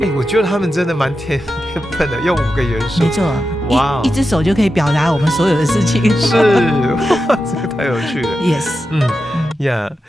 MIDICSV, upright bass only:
0, 0, Header, 1, 2, 480
1, 0, Start_track
1, 0, Tempo, 867052
1, 812, Time_signature, 2, 2, 24, 8
1, 1775, Tempo, 829876
1, 3695, Tempo, 853485
1, 5381, End_track
2, 0, Start_track
2, 0, Title_t, "Upright bass"
2, 0, Program_c, 0, 32
2, 329, Note_on_c, 0, 35, 65
2, 546, Note_off_c, 0, 35, 0
2, 571, Note_on_c, 0, 37, 60
2, 790, Note_off_c, 0, 37, 0
2, 812, Note_on_c, 0, 37, 74
2, 1128, Note_off_c, 0, 37, 0
2, 1296, Note_on_c, 0, 32, 86
2, 1607, Note_off_c, 0, 32, 0
2, 1780, Note_on_c, 0, 37, 78
2, 2092, Note_off_c, 0, 37, 0
2, 2262, Note_on_c, 0, 32, 89
2, 2570, Note_off_c, 0, 32, 0
2, 2733, Note_on_c, 0, 39, 80
2, 3043, Note_off_c, 0, 39, 0
2, 3213, Note_on_c, 0, 34, 105
2, 3527, Note_off_c, 0, 34, 0
2, 3693, Note_on_c, 0, 39, 83
2, 4003, Note_off_c, 0, 39, 0
2, 4166, Note_on_c, 0, 35, 77
2, 4480, Note_off_c, 0, 35, 0
2, 4645, Note_on_c, 0, 40, 69
2, 4962, Note_off_c, 0, 40, 0
2, 5135, Note_on_c, 0, 35, 88
2, 5381, Note_off_c, 0, 35, 0
2, 5381, End_track
0, 0, End_of_file